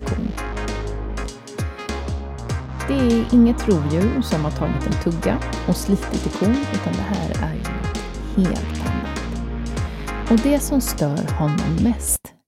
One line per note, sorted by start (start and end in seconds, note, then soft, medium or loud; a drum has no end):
0.00 0.18 A#1 medium
0.00 2.46 A#2 medium
0.00 2.45 C#3 medium
0.00 2.46 G#3 medium
0.07 0.17 C4 medium
0.07 0.17 C#4 medium
0.07 0.17 F4 medium
0.07 0.17 G#4 loud
0.07 kick loud
0.07 closed hi-hat medium
0.18 0.35 A1 medium
0.36 1.26 G#1 medium
0.36 0.52 C4 medium
0.36 0.52 C#4 medium
0.36 0.52 F4 medium
0.36 0.52 G#4 medium
0.36 shaker medium
0.56 1.13 C4 medium
0.56 1.13 C#4 medium
0.56 0.63 D#4 medium
0.56 1.13 F4 medium
0.56 1.13 G#4 medium
0.56 closed hi-hat soft
0.67 0.80 D#4 medium
0.67 snare loud
0.67 closed hi-hat medium
0.87 closed hi-hat soft
1.17 1.23 C4 medium
1.17 1.23 C#4 medium
1.17 1.23 F4 medium
1.17 1.23 G#4 medium
1.17 closed hi-hat soft
1.28 closed hi-hat medium
1.47 closed hi-hat medium
1.58 1.86 C4 medium
1.58 1.86 C#4 medium
1.58 1.86 F4 medium
1.58 1.86 G#4 medium
1.58 kick loud
1.58 snare soft
1.58 shaker medium
1.78 1.85 G#4 medium
1.88 2.35 C#2 loud
1.88 1.99 C4 medium
1.88 1.99 C#4 medium
1.88 1.99 F4 medium
1.88 1.99 G#4 medium
1.88 2.01 G#4 medium
1.88 snare loud
1.88 closed hi-hat medium
2.08 kick medium
2.08 snare soft
2.08 closed hi-hat soft
2.38 2.47 A#1 loud
2.38 closed hi-hat soft
2.49 2.65 C2 loud
2.49 7.31 C3 medium
2.49 4.90 A#3 medium
2.49 2.60 A#3 medium
2.49 2.60 C4 medium
2.49 2.59 D#4 medium
2.49 7.31 D#4 medium
2.49 2.59 G4 medium
2.49 kick loud
2.49 closed hi-hat medium
2.68 3.26 C2 medium
2.80 2.95 A#3 medium
2.80 2.95 C4 medium
2.80 2.95 D#4 medium
2.80 2.95 G4 loud
2.80 shaker medium
2.99 3.55 A#3 medium
2.99 3.55 C4 medium
2.99 3.55 D#4 medium
2.99 3.06 G4 medium
2.99 3.55 G4 medium
2.99 kick medium
2.99 closed hi-hat soft
3.10 3.22 G4 medium
3.10 snare loud
3.10 closed hi-hat medium
3.29 3.69 A#1 medium
3.29 closed hi-hat soft
3.60 3.65 A#3 medium
3.60 3.65 C4 medium
3.60 3.65 D#4 medium
3.60 3.65 G4 medium
3.60 closed hi-hat soft
3.70 3.99 F2 loud
3.70 closed hi-hat medium
3.90 closed hi-hat medium
4.01 4.17 D#2 loud
4.01 4.29 A#3 medium
4.01 4.29 C4 medium
4.01 4.29 D#4 medium
4.01 4.16 F4 medium
4.01 4.29 G4 medium
4.01 kick loud
4.01 shaker medium
4.20 4.29 D#2 loud
4.31 4.60 C2 loud
4.31 4.41 A#3 medium
4.31 4.41 C4 medium
4.31 4.41 D#4 medium
4.31 4.41 G4 medium
4.31 snare loud
4.31 closed hi-hat medium
4.51 closed hi-hat soft
4.61 5.20 C2 loud
4.61 4.77 F4 medium
4.80 4.88 D#4 medium
4.80 closed hi-hat soft
4.91 5.02 A#3 medium
4.91 7.32 C4 medium
4.91 5.02 C4 medium
4.91 5.04 D#4 medium
4.91 5.02 D#4 medium
4.91 5.02 G4 medium
4.91 kick loud
4.91 closed hi-hat medium
5.11 closed hi-hat soft
5.22 6.11 A#1 loud
5.22 5.37 A#3 medium
5.22 5.37 C4 medium
5.22 5.37 D#4 medium
5.22 5.37 G4 medium
5.22 shaker medium
5.41 5.97 A#3 medium
5.41 5.97 C4 medium
5.41 5.48 D#4 medium
5.41 5.97 D#4 medium
5.41 5.97 G4 medium
5.41 closed hi-hat soft
5.53 5.65 D#4 medium
5.53 snare loud
5.53 closed hi-hat medium
5.72 closed hi-hat soft
5.79 closed hi-hat soft
5.83 closed hi-hat soft
5.89 closed hi-hat soft
5.94 closed hi-hat soft
6.02 6.08 A#3 medium
6.02 6.08 C4 medium
6.02 6.08 D#4 medium
6.02 6.08 G4 medium
6.02 closed hi-hat medium
6.13 6.29 C2 loud
6.13 snare medium
6.13 closed hi-hat medium
6.17 closed hi-hat medium
6.20 closed hi-hat medium
6.24 closed hi-hat soft
6.30 7.15 D#4 medium
6.30 closed hi-hat soft
6.33 snare medium
6.33 closed hi-hat medium
6.43 6.71 A#3 medium
6.43 6.71 C4 medium
6.43 6.71 D#4 medium
6.43 6.71 G4 medium
6.43 kick loud
6.43 shaker medium
6.54 snare medium
6.62 7.02 G2 loud
6.62 closed hi-hat soft
6.74 6.84 A#3 medium
6.74 6.84 C4 medium
6.74 6.84 D#4 medium
6.74 6.84 G4 medium
6.74 snare medium
6.74 closed hi-hat medium
6.93 kick medium
6.93 snare medium
6.93 closed hi-hat soft
7.04 7.33 D#2 loud
7.14 snare loud
7.23 closed hi-hat soft
7.34 7.50 A#1 loud
7.34 12.16 C#3 medium
7.34 12.16 G#3 medium
7.34 12.15 A#3 medium
7.34 7.44 C4 medium
7.34 7.44 C#4 medium
7.34 7.44 F4 medium
7.34 7.44 G#4 loud
7.34 kick loud
7.34 closed hi-hat medium
7.53 8.11 A#1 loud
7.65 7.79 C4 medium
7.65 7.79 C#4 medium
7.65 7.79 F4 medium
7.65 7.79 G#4 loud
7.65 shaker medium
7.83 8.40 C4 medium
7.83 8.40 C#4 medium
7.83 8.40 F4 medium
7.83 7.91 G#4 medium
7.83 8.40 G#4 medium
7.83 kick medium
7.83 closed hi-hat soft
7.94 8.07 G#4 medium
7.94 snare loud
7.94 closed hi-hat medium
8.14 8.54 G#1 medium
8.14 closed hi-hat soft
8.44 8.50 C4 medium
8.44 8.50 C#4 medium
8.44 8.50 F4 medium
8.44 8.50 G#4 medium
8.44 closed hi-hat medium
8.56 8.84 D#2 loud
8.56 closed hi-hat medium
8.75 closed hi-hat medium
8.85 9.02 C#2 loud
8.85 9.14 C4 medium
8.85 9.14 C#4 medium
8.85 9.01 F4 medium
8.85 9.14 F4 medium
8.85 9.14 G#4 medium
8.85 kick loud
8.85 shaker medium
9.04 9.14 C#2 loud
9.04 9.18 D#4 medium
9.16 9.45 A#1 medium
9.16 9.26 C4 medium
9.16 9.26 C#4 medium
9.16 9.26 F4 medium
9.16 9.26 G#4 loud
9.16 snare loud
9.16 closed hi-hat medium
9.36 closed hi-hat soft
9.46 9.88 A#1 loud
9.66 closed hi-hat soft
9.77 9.87 C4 medium
9.77 9.87 C#4 medium
9.77 9.87 F4 medium
9.77 9.87 G#4 loud
9.77 kick loud
9.77 closed hi-hat medium
9.88 10.05 A1 loud
10.07 10.96 G#1 loud
10.07 10.22 C4 medium
10.07 10.22 C#4 medium
10.07 10.22 F4 medium
10.07 10.22 G#4 loud
10.07 shaker medium
10.26 10.83 C4 medium
10.26 10.83 C#4 medium
10.26 10.33 D#4 medium
10.26 10.83 F4 medium
10.26 10.83 G#4 medium
10.26 closed hi-hat soft
10.37 10.50 D#4 medium
10.37 snare loud
10.37 closed hi-hat medium
10.57 closed hi-hat soft
10.87 10.93 C4 medium
10.87 10.93 C#4 medium
10.87 10.93 F4 medium
10.87 10.93 G#4 medium
10.87 closed hi-hat medium
10.98 closed hi-hat medium
11.17 closed hi-hat medium
11.28 11.56 C4 medium
11.28 11.56 C#4 medium
11.28 11.56 F4 medium
11.28 11.56 G#4 medium
11.28 kick loud
11.28 snare soft
11.28 shaker medium
11.47 11.54 G#4 loud
11.58 12.05 C#2 medium
11.58 11.69 C4 medium
11.58 11.69 C#4 medium
11.58 11.68 F4 medium
11.58 11.71 G#4 medium
11.58 11.68 G#4 medium
11.58 snare loud
11.58 closed hi-hat medium
11.77 kick medium
11.77 snare soft
11.77 closed hi-hat soft
12.07 12.16 A#1 loud
12.07 closed hi-hat soft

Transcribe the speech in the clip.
kon. Det är inget rovdjur som har tagit en tugga och slitit i kon, utan det här är ju något helt annat. Och det som stör honom mest